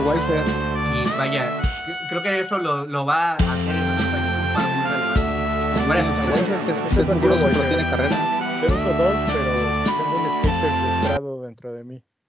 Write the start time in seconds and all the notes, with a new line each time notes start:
Already playing: D2 D3 A3 D4 F#4 A4 B4 D5 A5
0.17 C5
0.45 D3 A3 D4 F#4, snare, ride
0.76 D5
1.03 D3 A3 D4 F#4 E5, snare, ride
1.35 ride
1.60 F#5, kick, crash
3.39 F2 C3 F3 A3 C4 F4 G4 A4 C5 G5, kick, crash, shaker
3.69 F3 A3 C4 F4 G5, shaker
3.84 F3 A3 C4 F4, shaker
3.97 F2 C3 F3 A3 C4 F4 G4, snare, closed hi-hat
4.26 A3 C4 G4, shaker
4.41 F3 A3 C4 F4
4.56 F3 A3 C4 G4 A5, snare, closed hi-hat, shaker
4.60 F4
4.71 F3 A3 C4 F4
4.85 F3 A3 C4 G4 F5
4.89 F4
5.00 A3 C4 F4
5.04 F3
5.15 D2 D3 A3 D4 F#4 D5 E5 A5, kick, closed hi-hat, shaker
5.20 A4
5.45 D3 A3 D4 F#4, shaker
5.60 A3 D4 F#4, shaker
5.73 D3 A3 D4 F#4, snare, closed hi-hat
5.79 D5
6.04 shaker
6.17 A3 D4 F#4
6.32 D3 A3 D4 F#4, snare, closed hi-hat, shaker
6.47 A3 D4 F#4, shaker
6.60 D3 A3 D4 F#4
6.65 F#4
6.77 A3 D4 F#4
6.92 E2 B2 E3 G3 B3 G4 B4 E5 B5, kick, closed hi-hat, shaker
7.21 E3 G3 B3 G4 G5, shaker
7.35 E3 G3 B3 G4, shaker
7.51 E2 B2 E3 G3 B3 G4, snare, closed hi-hat
7.80 shaker
7.95 E3 G3 B3 G4
8.09 E3 G3 B3 G4, snare, closed hi-hat, shaker
8.13 A5
8.24 G3 B3 G4, shaker
8.28 E3
8.39 E3 G3 B3 G4 F#5
8.53 E3 G3 B3 G4
8.67 D2 D3 A3 D4 F#4 A4 D5 E5 A5, kick, closed hi-hat, shaker
8.72 F#4
8.84 shaker
8.97 D3 A3 D4 F#4, shaker
9.11 A3 D4 F#4, shaker
9.25 D3 A3 D4 F#4, snare, closed hi-hat
9.30 D5
9.55 A3 D4 F#4, shaker
9.70 A3 D4 F#4
9.85 D3 A3 D4 F#4, snare, closed hi-hat, shaker
9.90 B5
9.99 D4 F#4, shaker
10.04 A3
10.14 D3 A3 D4, shaker
10.18 F#4
10.28 A3 D4 F#4
10.42 F2 C3 F3 A3 C4 F4 C5 G5, kick, crash, shaker
10.46 F4 G4 A5
10.73 F3 A3 C4 F4, shaker
10.88 F3 A3 C4 F4, shaker
11.02 F2 C3 F3 A3 C4 G4, snare, closed hi-hat
11.06 F4 G5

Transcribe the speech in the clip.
Weiser. Y vaya, creo que eso lo, va a hacer en unos años un par muy relevante, ¿no? Fuera su medalla, obviamente. Es mugroso, pero tiene carrera. Yo no uso donks, pero tengo un skater frustrado dentro de mí.